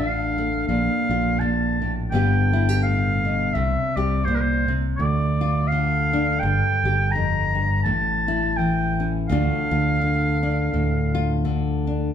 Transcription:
Already playing: A1 D2 D3 A3 D4 F4 F5
0.38 A3
0.68 A#1 A#2 F5
1.09 A#1 F4
1.39 A#2 A5
1.82 A2
2.11 G1 G2 D3 B3 F4 G5
2.15 G4
2.53 E4
2.69 G4
2.83 A2 F5
3.25 B2
3.54 C2 C3 E5
3.96 C2 G4 D5
4.25 A#2 C5
4.35 A#4
4.40 C5
4.68 C3
4.97 D2 D5
5.41 F4
5.68 F5
5.72 D3
6.13 D4
6.40 G1 G2 G5
6.84 G1 G4
7.11 A#5
7.16 F2
7.55 G2
7.84 A1 A2 A5
8.28 E4
8.57 E3 G5
9.00 C#4
9.28 D2 D3 A3 D4 F5
9.32 F4
9.71 D2 F4
10.02 D3
10.43 D4
10.74 D2 A2
11.15 F4
11.45 D3
11.87 D4

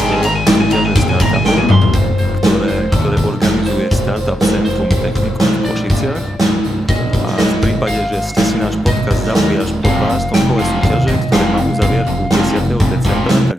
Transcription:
0.00 G#1 G#2 D#3 G#3 G5
0.12 G#5
0.23 G#2 D#3 A#5, ride
0.35 G#5
0.47 G#1 G#2 D#3 G5, snare, ride
0.60 G#5
0.71 G#2 D#3 A#5, ride
0.85 G#5
0.95 F2 G#2 D#3 G5, kick, ride
1.09 G#5
1.20 G#1 G#2 D#3 A#5, kick, ride
1.34 G#5
1.44 G#1 G#2 D#3 G5, snare
1.57 G#5, high tom
1.69 D#1 G#2 D#3 C6, mid tom
1.82 floor tom
1.93 F1 C5, kick, closed hi-hat
2.18 F1 C5, closed hi-hat
2.43 F1, snare, closed hi-hat
2.68 F1 C5, closed hi-hat
2.92 D#2 A4, kick, closed hi-hat
3.17 kick, closed hi-hat
3.42 F1, snare, closed hi-hat
3.66 C5, closed hi-hat
3.91 F1, kick, closed hi-hat
4.16 F1, closed hi-hat
4.41 F1, snare, closed hi-hat
4.65 F1 C5, closed hi-hat
4.91 F1, kick, closed hi-hat
5.15 F1, kick, closed hi-hat
5.40 C2, snare, closed hi-hat
5.65 A#1 D5, closed hi-hat
5.90 C1, kick, closed hi-hat
6.15 C1, closed hi-hat
6.40 C1, snare, closed hi-hat
6.64 C1, closed hi-hat
6.89 A#1 D#5, kick, closed hi-hat
7.13 kick, closed hi-hat
7.26 snare
7.38 C1 D#5, snare, closed hi-hat
7.63 G#1, kick, closed hi-hat
7.87 G#1 F5, closed hi-hat
8.12 G#1, closed hi-hat
8.37 G#1, snare, closed hi-hat
8.61 G#1, closed hi-hat
8.86 G#1 D#5, kick, closed hi-hat
9.11 G#1, kick, closed hi-hat
9.23 snare
9.35 D#2, snare, closed hi-hat
9.60 D#1, closed hi-hat
9.84 F1 F2 C3 F3 F5, kick, closed hi-hat
10.09 F1 F2 C3, closed hi-hat
10.34 F1 F2 C3 G5, snare, closed hi-hat
10.58 F1 F2 C3 F3 F5, closed hi-hat
10.82 D#2 F2 C3 F5, kick, closed hi-hat
11.07 F2 C3 D#5, kick, closed hi-hat
11.32 F1 F2 C3 F3 F5, snare, closed hi-hat
11.57 F2 C3, closed hi-hat
11.82 F1 F2 C3 F5, kick, closed hi-hat
12.06 F1 F2 C3, closed hi-hat
12.30 F1 F2 C3 F3, snare, closed hi-hat
12.56 F1 F2 C3, closed hi-hat
12.80 F1 F2 C3, kick, closed hi-hat
13.04 F1 F2 C3 F3, kick, closed hi-hat
13.29 C2 F2 C3, snare, closed hi-hat

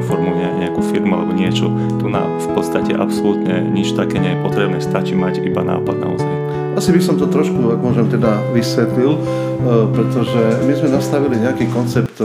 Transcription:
Already playing: F#3
0.09 E3 G#4
0.45 E4
0.78 G#3
1.13 G#4
1.46 B2
1.81 B3
2.14 E3 G#4
2.49 E4
2.82 G#3
3.17 G#4
3.50 B2
3.83 B3
4.17 D3 A4
4.51 F#4
4.86 F#3
5.19 A4
5.52 A2
5.86 D4
6.19 D3 A4
6.54 F#4
6.88 F#3
7.22 E3
7.55 D3
7.90 C#3
8.23 C3 C5
8.58 E4
8.91 G3
9.27 C5
9.59 C3
9.94 C4
10.27 C3 C5
10.61 E4
10.95 G3
11.27 A2
11.60 B2
11.95 C3

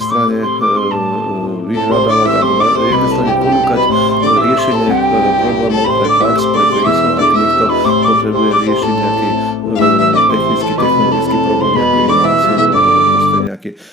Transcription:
Already playing: A2 C6
0.10 D6
0.26 A3 C4 G4
0.42 A3 C4 G4 C6
0.60 D6
0.75 A3 C4 G4 C6
0.90 A2 A5
1.25 A3 C4 E4
1.40 A3 C4 E4
1.74 A2 A3 C4 E4 A4 A5
1.89 A1 A2 C3 C5 C6
2.09 D3 D5 D6
2.24 E3 A3 C4 G4 E5 E6
2.40 C3 A3 C4 G4 C5 C6
2.59 D3 D5 D6
2.74 C3 A3 C4 G4 C5 C6
2.90 C2 B2 C3 B4 B5
3.06 A2 B5
3.11 A5
3.23 G2 C4 E4 G4
3.28 G5
3.38 G2 C4 E4 G4
3.43 G5
3.52 A4
3.63 G4
3.73 B2 C4 E4 G4 B4 B5
3.89 A1 A2 C3 C5 C6
4.08 C3 C6
4.22 D3 A3 C4 G4 D5 D6
4.37 E3 A3 C4 G4 E5 E6
4.56 C3 C6
4.72 A2 A3 C4 G4 A4 A5
4.87 C2 G2 C3 G4 G5
5.21 C4 E4 G4
5.37 C4 E4 G4
5.71 A2 C4 E4 G4 A4 A5
5.84 A1 A2 C3 C5 B5
5.89 C6
6.05 D3 D5 D6
6.20 E3 A3 C4 G4 E5 E6
6.36 C3 A3 C4 G4 C5 C6
6.54 D3 D5 D6
6.70 C3 A3 C4 G4 C6
6.84 E1 E2 E3 E5 E6
7.19 D3 G#3 D4 E4 D5 D6
7.33 E3 G#3 D4 E4 E5 E6
7.53 C3
7.68 B2 G#3 D4 E4 B4 B5
7.84 A1 A2 C3 C5 D6
7.88 C6
8.02 D5 D6
8.17 A3 C4 G4
8.33 C3 A3 C4 G4 C5 C6
8.51 D5 D6
8.66 C3 A3 C4 G4 C5 C6
8.82 A1 A2 A4 A5
9.16 A3 C4 E4
9.30 A3 C4 E4
9.63 A3 C4 E4
9.75 A1 E5 F5
9.80 A2 E3 E6
9.98 E3 E5 E6
10.13 D3 C4 D5 D6
10.28 C3 E3 C5 C6
10.46 E4
10.61 A2 E3 A4 A5
10.77 F1 F2 B2 B4 D6
10.81 B5
10.90 B2
10.96 C3
11.01 B2
11.10 A2 A3 A4 A5
11.26 A2 C3 A4 B5
11.31 A5
11.45 C4
11.60 C3 C5 C6
11.75 E1 E2 B2 B4 B5
11.93 B2
12.08 D3 E3 D5 D6
12.23 B2 E3 E5 E6
12.42 F3 G3
12.57 B2 E3 E5 E6
12.73 G1 G2 D3 D5 D6
12.91 D3
13.06 G3
13.22 D3
13.40 B3

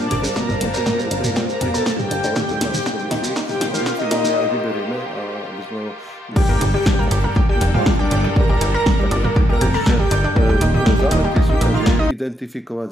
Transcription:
Already playing: G3 D4 A#4 C5 F5 A5
0.00 D4 D5
0.11 G1 G4, closed hi-hat, mid tom
0.24 G3, shekere
0.36 G3 A#4 A#5, kick, snare, shekere
0.49 G1 G3, mid tom, shekere
0.61 G1 G3, closed hi-hat
0.74 A#4 A#5, shekere
0.86 kick, snare, mid tom, shekere
0.99 G3, shekere
1.11 G1 D4, closed hi-hat
1.24 A#3, mid tom, shekere
1.36 G4, kick, snare, shekere
1.49 G3 A#4 A#5, shekere
1.61 F1 G4, closed hi-hat, mid tom
1.74 A4 A#4 A5, shekere
1.86 kick, snare, shekere
1.99 G3 G4 G5, mid tom, shekere
2.11 G1 D4, closed hi-hat
2.24 D4, shekere
2.36 D#3 A#3 F4 G4 A#4 G5, kick, snare, mid tom, shekere
2.49 D#1 G3, shekere
2.61 D#1 D#3, snare, closed hi-hat
2.74 D#3 G4 G5, mid tom, shekere
2.86 A#3, kick, snare, shekere
2.99 G3, shekere
3.11 D#1 D#4, snare, closed hi-hat, mid tom
3.24 G3, shekere
3.36 D#4, kick, snare, shekere
3.49 D#3 G4 G5, mid tom, shekere
3.61 A#1 D#3, snare, closed hi-hat
3.74 D#3 F4 F5, shekere
3.86 A#3, kick, snare, mid tom, shekere
3.99 D#4 D#5, shekere
4.11 D#1 D#4, snare, closed hi-hat
4.24 D#3, mid tom, shekere
6.36 G3 D4 G4 A4 A#4 G5, kick, crash
6.49 G1 A#3 A#4
6.61 G1 G3 G4, closed hi-hat, mid tom
6.74 G3 G4 G5
6.86 D4 D5, kick, snare
6.99 A#3 A#4, mid tom
7.11 G1 G4 G5, closed hi-hat
7.24 A#3 A#4
7.36 G4 G5, kick, mid tom
7.49 G3 G4 G5
7.61 F1 G3 G4, closed hi-hat
7.74 G3 F4 G4 F5, mid tom
7.86 D4 D5, kick, snare
7.99 D4 G4 D5 G5
8.11 G1 G4 G5, closed hi-hat, mid tom
8.24 G3 G4
8.36 G3 G4 A#4 A#5, kick
8.49 G1 G3 G4, mid tom
8.61 G1 G3 G4, closed hi-hat
8.74 A#4 A#5
8.86 kick, snare, mid tom
8.99 G3 G4
9.11 G1 D4 D5, closed hi-hat
9.24 A#3 A#4, mid tom
9.36 G4 G5, kick
9.49 G3 G4 A#4 A#5
9.61 F1 G4 G5, closed hi-hat, mid tom
9.74 A4 A#4 A5 A#5, snare
9.86 kick, snare
9.99 G3 G4 G5, mid tom
10.11 G1 D4 D5, closed hi-hat
10.24 D4 D5
10.36 D#3 A#3 D#4 F4 G4 G5, kick, mid tom
10.49 D#1 G3 G4
10.61 D#1 D#3 D#4, closed hi-hat
10.74 D#3 D#4 G4 G5, mid tom
10.86 A#3 A#4, kick, snare
10.99 G3 G4
11.11 D#1 D#4 D#5, closed hi-hat, mid tom
11.24 G3 G4
11.36 D#4 D#5, kick
11.49 D#3 D#4 G4 G5, mid tom
11.61 A#1 D#3 D#4, closed hi-hat
11.74 D#3 D#4 F4 F5
11.86 A#3 A#4, kick, snare, mid tom
11.99 D#4 D#5

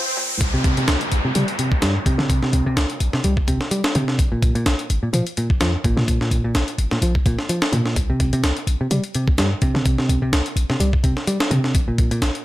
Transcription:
Already playing: riser, swell
0.17 A#2
0.41 C2, kick, closed hi-hat, downlifter
0.54 C3
0.64 C2, kick, closed hi-hat
0.77 C3, closed hi-hat
0.88 C2, snare, closed hi-hat
1.01 closed hi-hat
1.12 A#1, closed hi-hat
1.25 C3
1.35 C3 G3, closed hi-hat
1.48 closed hi-hat
1.59 C3, closed hi-hat
1.72 C2, kick
1.82 G2 G3, snare, closed hi-hat
2.06 A#1 C3, kick, closed hi-hat
2.18 C3, snare
2.30 kick, closed hi-hat
2.43 C3, snare
2.53 C2, closed hi-hat
2.66 C2 C3
2.77 C2, snare, closed hi-hat
2.90 closed hi-hat
3.00 A#1, closed hi-hat
3.13 C3, snare
3.24 C2 G3, closed hi-hat
3.37 kick
3.48 C2 C3, kick, closed hi-hat
3.61 snare
3.71 G3, closed hi-hat
3.84 snare
3.95 C3, closed hi-hat
4.08 snare
4.19 A#1, kick, closed hi-hat
4.32 A#2
4.42 A#1, kick, closed hi-hat
4.55 A#2, closed hi-hat
4.66 A#1, snare, closed hi-hat
4.79 closed hi-hat
4.90 G#1, closed hi-hat
5.03 A#2
5.13 A#2 F3, closed hi-hat
5.27 closed hi-hat
5.37 A#2, closed hi-hat
5.50 A#1, kick
5.60 F2 F3, snare, closed hi-hat
5.84 G#1 A#2, kick, closed hi-hat
5.97 A#2, snare
6.08 kick, closed hi-hat
6.21 A#2, snare
6.31 A#1, closed hi-hat
6.44 A#1 A#2
6.55 A#1, snare, closed hi-hat
6.68 closed hi-hat
6.78 G#1, closed hi-hat
6.91 A#2, snare
7.02 A#1 F3, closed hi-hat
7.15 kick
7.26 A#1 A#2, kick, closed hi-hat
7.39 snare
7.49 F3, closed hi-hat
7.62 snare
7.72 A#2, closed hi-hat
7.86 snare
7.96 C2, kick, closed hi-hat
8.10 C3
8.20 C2, kick, closed hi-hat
8.33 C3, closed hi-hat
8.44 C2, snare, closed hi-hat
8.57 closed hi-hat
8.67 A#1, closed hi-hat
8.81 C3
8.91 C3 G3, closed hi-hat
9.04 closed hi-hat
9.15 C3, closed hi-hat
9.28 C2, kick
9.38 G2 G3, snare, closed hi-hat
9.62 A#1 C3, kick, closed hi-hat
9.75 C3, snare
9.86 kick, closed hi-hat
9.98 C3, snare
10.09 C2, closed hi-hat
10.22 C2 C3
10.33 C2, snare, closed hi-hat
10.46 closed hi-hat
10.56 A#1, closed hi-hat
10.70 C3, snare
10.80 C2 G3, closed hi-hat
10.93 kick
11.04 C2 C3, kick, closed hi-hat
11.17 snare
11.27 G3, closed hi-hat
11.40 snare
11.51 C3, closed hi-hat
11.64 snare
11.75 A#1, kick, closed hi-hat
11.88 A#2
11.98 A#1, kick, closed hi-hat
12.11 A#2, closed hi-hat
12.22 A#1, snare, closed hi-hat
12.35 closed hi-hat

